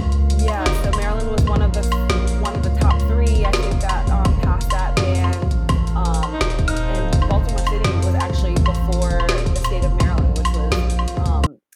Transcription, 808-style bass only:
0.00 0.46 C#2 loud
0.66 1.36 F1 medium
1.38 2.08 A#1 loud
2.09 2.44 A#1 loud
2.64 3.34 C#2 loud
3.35 4.06 F1 loud
4.07 4.24 A#1 loud
4.25 4.96 F1 loud
4.97 5.32 F2 loud
5.51 6.21 A1 loud
6.41 6.91 D#1 loud
6.91 7.11 D1 loud
7.13 7.83 F1 loud
7.84 8.19 F2 loud
8.38 9.09 A1 loud
9.10 9.81 D#1 loud
9.82 9.99 F1 loud
10.00 10.70 A#1 loud
10.72 11.06 A#1 loud
11.26 11.46 C#2 loud

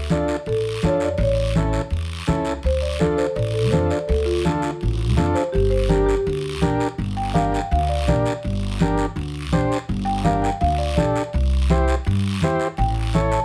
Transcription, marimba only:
0.00 0.12 E5 loud
0.12 0.49 D5 loud
0.47 0.81 A4 medium
0.86 0.93 C#5 medium
1.04 1.12 D5 medium
1.23 1.72 C#5 medium
2.66 2.83 C5 medium
2.82 3.00 D5 medium
2.99 3.18 A4 medium
3.17 3.36 C5 medium
3.36 3.54 D5 medium
3.54 3.72 A4 medium
3.71 3.90 C5 medium
3.90 4.08 D5 medium
4.08 4.26 A4 medium
4.25 4.97 F4 medium
5.34 5.53 C5 medium
5.52 5.71 G4 medium
5.70 5.89 C5 medium
5.89 6.05 G4 medium
6.06 6.78 G4 medium
7.17 7.35 G5 medium
7.34 7.52 F5 medium
7.53 7.71 G5 medium
7.72 7.89 F5 medium
7.89 8.07 D5 medium
8.08 9.13 D5 medium
10.05 10.24 G5 loud
10.24 10.42 F5 medium
10.42 10.60 G5 medium
10.61 10.78 F5 medium
10.78 10.95 D5 medium
10.96 12.02 D5 medium
12.78 13.31 G5 loud
13.31 13.44 A5 medium

